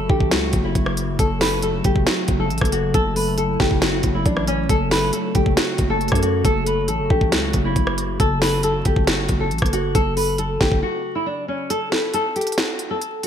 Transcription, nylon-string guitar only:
0.10 0.30 G4 medium
0.31 0.62 F#4 medium
0.64 1.16 E4 medium
1.19 1.39 A4 medium
1.41 1.61 B4 medium
1.63 1.83 A4 medium
1.85 2.05 G4 medium
2.07 2.38 F#4 medium
2.40 2.70 A4 medium
2.72 2.93 F#4 medium
2.94 3.14 A4 loud
3.16 3.36 B4 medium
3.38 3.58 A4 medium
3.60 3.80 G4 medium
3.82 4.13 F#4 medium
4.15 4.25 E4 medium
4.26 4.46 D4 medium
4.48 4.68 C#4 medium
4.69 4.90 A4 loud
4.91 5.12 B4 medium
5.13 5.33 A4 medium
5.35 5.55 G4 medium
5.57 5.88 F#4 medium
5.90 6.21 A4 medium
6.23 6.43 F#4 medium
6.45 6.65 A4 loud
6.67 6.87 B4 medium
6.88 7.09 A4 medium
7.10 7.31 G4 medium
7.32 7.63 F#4 medium
7.65 8.16 E4 medium
8.20 8.40 A4 loud
8.42 8.62 B4 medium
8.64 8.84 A4 loud
8.85 9.06 G4 medium
9.07 9.38 F#4 medium
9.40 9.71 A4 medium
9.73 9.93 F#4 medium
9.95 10.15 A4 loud
10.17 10.37 B4 medium
10.39 10.59 A4 medium
10.61 10.81 G4 medium
10.83 11.13 F#4 medium
11.15 11.25 E4 medium
11.26 11.47 D4 medium
11.48 11.69 C#4 medium
11.70 11.90 A4 loud
11.92 12.12 B4 medium
12.14 12.34 A4 medium
12.36 12.56 G4 medium
12.58 12.89 F#4 medium
12.91 13.21 A4 medium
13.23 13.27 F#4 medium

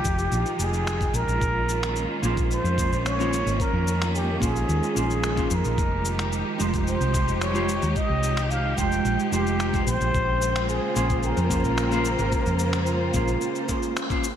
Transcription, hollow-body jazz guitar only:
2.22 2.74 A#3 medium
2.22 2.74 C#4 medium
2.22 2.75 F4 medium
2.22 2.75 G#4 medium
2.22 2.75 C5 loud
2.77 3.15 A#3 medium
2.77 3.16 C#4 medium
2.77 3.16 F4 medium
2.77 3.16 G#4 medium
2.77 3.16 C5 medium
3.18 3.34 A#3 medium
3.18 3.34 C#4 medium
3.18 3.34 F4 medium
3.18 3.35 G#4 medium
3.18 3.35 C5 loud
4.40 4.92 A#3 medium
4.40 4.92 C#4 medium
4.40 4.93 F4 medium
4.40 4.93 G#4 medium
4.40 4.93 C5 medium
4.95 5.33 A#3 medium
4.95 5.33 C#4 medium
4.95 5.34 F4 medium
4.95 5.34 G#4 medium
4.95 5.35 C5 medium
5.36 5.52 A#3 medium
5.36 5.52 C#4 medium
5.36 5.52 F4 medium
5.36 5.53 G#4 medium
5.36 5.53 C5 loud
6.58 7.10 G#3 medium
6.58 7.11 D#4 medium
6.58 7.11 F4 medium
6.58 7.11 G4 medium
6.58 7.11 C5 medium
7.13 7.51 G#3 medium
7.13 7.52 D#4 medium
7.13 7.52 F4 medium
7.13 7.52 G4 medium
7.13 7.53 C5 medium
7.53 7.70 G#3 loud
7.53 7.70 D#4 medium
7.53 7.70 F4 medium
7.53 7.70 G4 medium
7.53 7.71 C5 loud
8.76 9.28 G#3 medium
8.76 9.29 D#4 medium
8.76 9.29 F4 medium
8.76 9.29 G4 medium
8.76 9.30 C5 medium
9.31 9.70 G#3 medium
9.31 9.70 D#4 medium
9.31 9.70 F4 medium
9.31 9.70 G4 medium
9.31 9.71 C5 medium
9.73 9.85 G#3 loud
9.73 9.85 D#4 medium
9.73 9.85 F4 medium
9.73 9.86 G4 medium
9.73 9.86 C5 loud
10.94 11.47 A#3 medium
10.94 11.47 C#4 medium
10.94 11.47 F4 medium
10.94 11.48 G#4 medium
10.94 11.48 C5 loud
11.49 11.88 A#3 medium
11.49 11.88 C#4 medium
11.49 11.88 F4 medium
11.49 11.89 G#4 medium
11.49 11.89 C5 medium
11.91 12.06 A#3 loud
11.91 12.07 C#4 medium
11.91 12.07 F4 medium
11.91 12.07 G#4 medium
11.91 12.08 C5 loud
13.13 13.65 A#3 medium
13.13 13.65 C#4 medium
13.13 13.66 F4 medium
13.13 13.66 G#4 medium
13.13 13.66 C5 medium
13.68 14.06 A#3 medium
13.68 14.06 C#4 medium
13.68 14.07 F4 medium
13.68 14.07 G#4 medium
13.68 14.07 C5 medium
14.09 14.25 A#3 loud
14.09 14.25 C#4 medium
14.09 14.25 F4 medium
14.09 14.25 G#4 medium
14.09 14.26 C5 loud

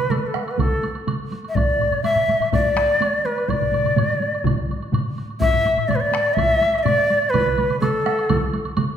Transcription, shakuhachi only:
0.00 0.12 B4 medium
0.10 0.20 A4 soft
0.19 0.28 B4 medium
0.27 0.37 A4 soft
0.36 0.46 B4 soft
0.44 0.52 A4 medium
0.51 0.61 B4 medium
0.59 0.85 A4 medium
1.49 1.57 E5 medium
1.55 2.03 D5 medium
2.04 2.49 E5 medium
2.53 3.27 D5 medium
3.25 3.51 B4 medium
3.49 4.46 D5 medium
5.40 5.90 E5 loud
5.88 5.97 D5 medium
5.95 6.02 B4 medium
6.00 6.35 D5 medium
6.34 6.78 E5 medium
6.78 6.85 E5 medium
6.83 7.31 D5 medium
7.30 7.80 B4 medium
7.80 8.49 A4 medium

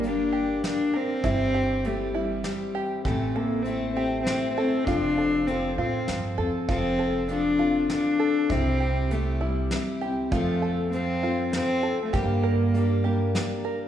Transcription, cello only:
0.07 0.66 D4 medium
0.67 0.98 D4 medium
0.96 1.87 C4 loud
1.86 2.15 A3 medium
2.15 2.72 G3 medium
3.07 3.36 A3 medium
3.35 3.64 A#3 medium
3.62 3.93 C4 medium
3.93 4.23 C4 medium
4.24 4.53 C4 medium
4.53 4.86 C4 medium
4.84 5.49 D4 loud
5.47 5.77 C4 medium
5.78 6.35 C4 medium
6.70 7.26 C4 medium
7.31 7.87 D4 medium
7.92 8.53 D4 medium
8.51 9.13 C4 medium
9.11 9.44 A3 medium
9.42 10.02 G3 medium
10.31 10.88 A3 medium
10.93 11.49 C4 medium
11.55 12.04 C4 loud
12.05 12.17 A3 medium
12.15 13.36 A#3 medium

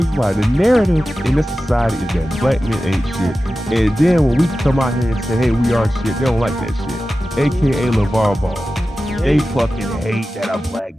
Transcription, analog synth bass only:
0.12 0.19 G2 medium
0.23 0.29 A#1 loud
0.33 0.40 A#1 medium
0.54 0.60 F1 medium
0.64 0.71 F1 loud
0.75 0.81 F1 medium
0.95 1.02 G1 medium
1.06 1.13 G1 loud
1.16 1.23 G1 medium
1.37 1.44 G1 loud
1.48 1.54 G1 loud
1.58 1.65 G1 medium
1.79 1.85 G1 medium
1.89 1.96 F1 loud
2.00 2.06 G1 medium
2.20 2.27 D1 medium
2.31 2.38 D1 loud
2.41 2.48 D1 medium
2.62 2.69 G1 medium
2.73 2.79 G1 loud
2.83 2.90 G1 medium
3.04 3.10 G1 medium
3.14 3.21 G1 loud
3.25 3.31 G1 medium
3.46 3.52 G2 medium
3.56 3.63 A#1 loud
3.66 3.73 A#1 medium
3.87 3.94 F1 medium
3.98 4.04 F1 loud
4.08 4.15 F1 loud
4.29 4.35 G1 medium
4.39 4.46 G1 loud
4.50 4.56 G1 loud
4.70 4.77 G1 medium
4.81 4.88 G1 loud
4.91 4.98 G1 medium
5.12 5.19 G1 medium
5.23 5.29 F1 loud
5.33 5.40 G1 medium
5.54 5.60 D1 medium
5.64 5.71 D1 loud
5.75 5.81 D1 medium
5.95 6.02 G1 medium
6.06 6.13 G1 loud
6.16 6.23 G1 medium
6.37 6.44 G1 medium
6.48 6.54 G1 loud
6.58 6.65 G1 medium
6.79 6.85 G2 medium
6.89 6.96 A#1 loud
7.00 7.06 A#1 medium
7.20 7.27 F1 medium
7.31 7.38 F1 loud
7.41 7.48 F1 medium
7.62 7.69 G1 medium
7.73 7.79 G1 loud
7.83 7.90 G1 medium
8.04 8.10 G1 medium
8.14 8.21 G1 loud
8.25 8.31 G1 loud
8.46 8.52 G1 medium
8.56 8.63 F1 loud
8.66 8.73 G1 medium
8.87 8.94 D1 medium
8.98 9.04 D1 loud
9.08 9.15 D1 medium
9.29 9.35 G1 medium
9.39 9.46 G1 loud
9.50 9.56 G1 medium
9.70 9.77 G1 loud
9.81 9.88 G1 loud
9.91 9.98 G1 medium

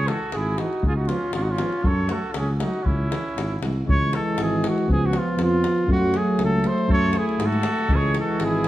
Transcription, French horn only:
0.06 0.17 G#3 soft
0.56 0.67 G#3 soft
1.06 1.17 B3 medium
1.56 1.67 B3 medium
2.08 2.19 A3 medium
2.59 2.70 A3 soft
3.09 3.19 G#3 soft
3.62 3.72 G#3 soft
3.86 4.90 G#3 medium
4.88 5.88 B3 medium
5.88 7.89 A3 medium
7.88 8.67 G#3 medium

